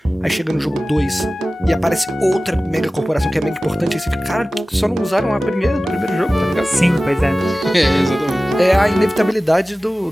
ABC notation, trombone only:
X:1
M:7/8
L:1/8
Q:1/4=135
K:F#m
V:1 name="Trombone"
z A, z A, z A, A, | z A, z A, z A, A, | z G, z G, z G, G, | z A, z A, z A, A, |
z A, z A, z A, A, | z A, z A, z A, A, |]